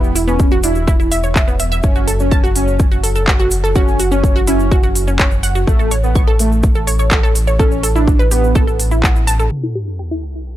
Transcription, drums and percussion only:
0.04 cabasa
0.16 open hi-hat, cabasa
0.28 cabasa
0.39 kick, cabasa
0.51 cabasa
0.63 open hi-hat, cabasa
0.75 cabasa
0.88 kick, cabasa
1.00 cabasa
1.12 open hi-hat, cabasa
1.23 cabasa
1.36 kick, clap, cabasa
1.48 cabasa
1.59 open hi-hat, cabasa
1.72 cabasa
1.83 kick, cabasa
1.96 cabasa
2.08 open hi-hat, cabasa
2.20 cabasa
2.32 kick, cabasa
2.44 cabasa
2.56 open hi-hat, cabasa
2.68 cabasa
2.80 kick, cabasa
2.92 cabasa
3.04 open hi-hat, cabasa
3.15 cabasa
3.28 kick, clap, cabasa
3.40 cabasa
3.51 open hi-hat, cabasa
3.65 cabasa
3.75 kick, cabasa
3.88 cabasa
3.99 open hi-hat, cabasa
4.12 cabasa
4.24 kick, cabasa
4.36 cabasa
4.47 open hi-hat, cabasa
4.60 cabasa
4.72 kick, cabasa
4.83 cabasa
4.95 open hi-hat, cabasa
5.08 cabasa
5.19 kick, clap, cabasa
5.31 cabasa
5.43 open hi-hat, cabasa
5.55 cabasa
5.67 kick, cabasa
5.79 cabasa
5.91 open hi-hat, cabasa
6.03 cabasa
6.15 kick, cabasa
6.27 cabasa
6.39 open hi-hat, cabasa
6.52 cabasa
6.63 kick, cabasa
6.75 cabasa
6.87 open hi-hat, cabasa
6.99 cabasa
7.11 kick, clap, cabasa
7.24 cabasa
7.35 open hi-hat, cabasa
7.47 cabasa
7.60 kick, cabasa
7.72 cabasa
7.83 open hi-hat, cabasa
7.96 cabasa
8.08 kick, cabasa
8.20 cabasa
8.31 open hi-hat, cabasa
8.44 cabasa
8.55 kick, cabasa
8.68 cabasa
8.80 open hi-hat, cabasa
8.91 cabasa
9.04 kick, clap, cabasa
9.16 cabasa
9.27 open hi-hat, cabasa
9.40 cabasa
9.51 cabasa
10.48 cabasa

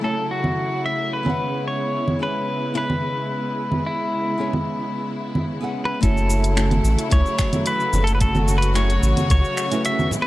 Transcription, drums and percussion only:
0.44 low conga
1.26 low conga
2.08 low conga
2.90 low conga
3.72 low conga
4.53 low conga
5.35 low conga
6.03 kick, closed hi-hat, cabasa
6.17 cabasa
6.30 cabasa
6.44 closed hi-hat, cabasa
6.57 finger snap, closed hi-hat, cabasa
6.71 closed hi-hat, low conga, cabasa
6.85 cabasa
6.99 closed hi-hat, cabasa
7.11 kick, closed hi-hat, cabasa
7.26 cabasa
7.39 finger snap, kick, cabasa
7.53 closed hi-hat, low conga, cabasa
7.66 closed hi-hat, cabasa
7.80 cabasa
7.93 high conga, low conga, cabasa
8.07 closed hi-hat, cabasa
8.21 kick, closed hi-hat, cabasa
8.35 low conga, cabasa
8.48 cabasa
8.62 closed hi-hat, cabasa
8.75 finger snap, closed hi-hat, cabasa
8.90 closed hi-hat, cabasa
9.03 cabasa
9.17 closed hi-hat, low conga, cabasa
9.30 kick, closed hi-hat, cabasa
9.45 cabasa
9.57 finger snap, cabasa
9.72 closed hi-hat, cabasa
9.85 closed hi-hat, cabasa
9.99 low conga, cabasa
10.11 low conga, cabasa

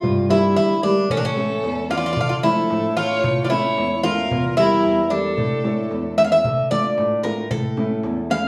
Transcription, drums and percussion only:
0.03 darbuka dum
0.30 darbuka tek
0.56 darbuka tek
0.69 darbuka tek
0.83 darbuka tek
0.97 darbuka tek
1.10 darbuka dum
1.23 darbuka tek
1.37 darbuka tek
1.63 darbuka tek
1.77 darbuka tek
1.90 darbuka tek
2.04 darbuka tek
2.17 darbuka dum
2.44 darbuka tek
2.57 darbuka tek
2.70 darbuka tek
2.97 darbuka tek
3.24 darbuka dum
3.51 darbuka tek
3.64 darbuka tek
3.78 darbuka tek
3.91 darbuka tek
4.04 darbuka tek
4.18 darbuka tek
4.31 darbuka dum
4.58 darbuka tek
4.71 darbuka tek
4.84 darbuka tek
4.97 darbuka tek
5.11 darbuka tek
5.24 darbuka tek
5.38 darbuka dum
5.64 darbuka tek
5.91 darbuka tek
6.18 darbuka tek
6.31 darbuka tek
6.44 darbuka dum
6.71 darbuka tek
6.98 darbuka tek
7.11 darbuka tek
7.25 darbuka tek
7.38 darbuka tek
7.51 darbuka dum
7.77 darbuka tek
7.90 darbuka tek
8.03 darbuka tek
8.17 darbuka tek
8.30 darbuka tek
8.44 darbuka tek

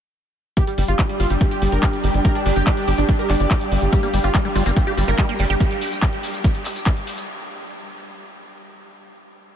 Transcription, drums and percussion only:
0.57 kick, closed hi-hat
0.67 closed hi-hat
0.78 open hi-hat
0.88 closed hi-hat
0.99 kick, clap, closed hi-hat
1.09 closed hi-hat
1.20 open hi-hat
1.30 closed hi-hat
1.41 kick, closed hi-hat
1.51 closed hi-hat
1.62 open hi-hat
1.72 closed hi-hat
1.83 kick, clap, closed hi-hat
1.93 closed hi-hat
2.04 open hi-hat
2.14 closed hi-hat
2.25 kick, closed hi-hat
2.35 closed hi-hat
2.46 open hi-hat
2.56 closed hi-hat
2.67 kick, clap, closed hi-hat
2.77 closed hi-hat
2.88 open hi-hat
2.98 closed hi-hat
3.09 kick, closed hi-hat
3.19 closed hi-hat
3.30 clap, open hi-hat
3.40 closed hi-hat
3.51 kick, clap, closed hi-hat
3.61 closed hi-hat
3.72 open hi-hat
3.82 closed hi-hat
3.93 kick, closed hi-hat, maracas
4.03 closed hi-hat
4.13 open hi-hat, maracas
4.24 closed hi-hat, maracas
4.35 kick, clap, closed hi-hat, maracas
4.45 closed hi-hat
4.55 open hi-hat, maracas
4.66 closed hi-hat, maracas
4.76 kick, closed hi-hat, maracas
4.87 closed hi-hat
4.97 open hi-hat, maracas
5.08 closed hi-hat, maracas
5.18 kick, clap, closed hi-hat, maracas
5.29 closed hi-hat
5.39 open hi-hat, maracas
5.50 closed hi-hat, maracas
5.60 kick, closed hi-hat, maracas
5.71 closed hi-hat
5.81 open hi-hat, maracas
5.92 closed hi-hat, maracas
6.02 kick, clap, closed hi-hat, maracas
6.13 closed hi-hat
6.23 open hi-hat, maracas
6.34 closed hi-hat, maracas
6.44 kick, closed hi-hat, maracas
6.55 closed hi-hat
6.65 clap, open hi-hat, maracas
6.76 closed hi-hat, maracas
6.86 kick, clap, closed hi-hat, maracas
6.97 closed hi-hat
7.07 open hi-hat, maracas
7.18 closed hi-hat, maracas

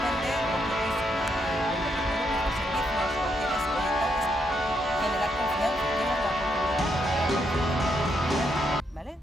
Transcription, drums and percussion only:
6.78 kick, crash
7.04 crash
7.29 snare, crash
7.54 kick, crash
7.80 kick, crash
8.05 kick, crash
8.30 snare, crash
8.55 crash

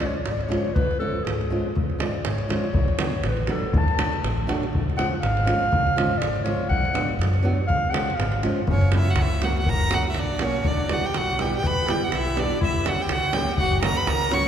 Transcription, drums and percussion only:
0.00 davul high
0.26 davul high
0.41 davul high
0.52 davul high
0.76 davul low
0.91 davul high
1.27 davul high
1.41 davul high
1.76 davul low
1.90 davul high
2.00 davul high
2.25 davul high
2.38 davul high
2.50 davul high
2.74 davul low
2.88 davul high
2.99 davul high
3.24 davul high
3.37 davul high
3.47 davul high
3.73 davul low
3.88 davul high
3.99 davul high
4.13 davul high
4.24 davul high
4.49 davul high
4.63 davul high
4.75 davul low
4.90 davul high
4.99 davul high
5.23 davul high
5.37 davul high
5.47 davul high
5.73 davul low
5.87 davul high
5.98 davul high
6.22 davul high
6.36 davul high
6.46 davul high
6.71 davul low
6.85 davul high
6.95 davul high
7.21 davul high
7.34 davul high
7.70 davul low
7.94 davul high
8.10 davul high
8.20 davul high
8.32 davul high
8.43 davul high
8.68 davul low
8.81 davul high
8.92 davul high
9.16 davul high
9.42 davul high
9.66 davul low
9.80 davul high
9.91 davul high
10.14 davul high
10.39 davul high
10.64 davul low
10.77 davul high
10.89 davul high
11.14 davul high
11.39 davul high
11.64 davul low
11.88 davul high
12.01 davul high
12.12 davul high
12.26 davul high
12.37 davul high
12.50 davul high
12.62 davul low
12.75 davul high
12.86 davul high
13.09 davul high
13.33 davul high
13.58 davul low
13.72 davul high
13.83 davul high
14.07 davul high
14.31 davul high

